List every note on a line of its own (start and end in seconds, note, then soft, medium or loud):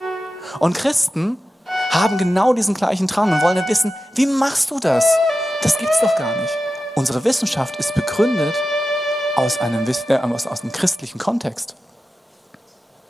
0.00 0.27 F#4 medium
1.68 2.05 F#5 medium
3.25 3.61 F#5 medium
4.86 5.31 E5 medium
5.30 5.78 D5 medium
5.76 5.94 D#5 medium
5.94 6.24 E5 medium
6.24 6.98 D5 medium
7.29 10.84 D5 medium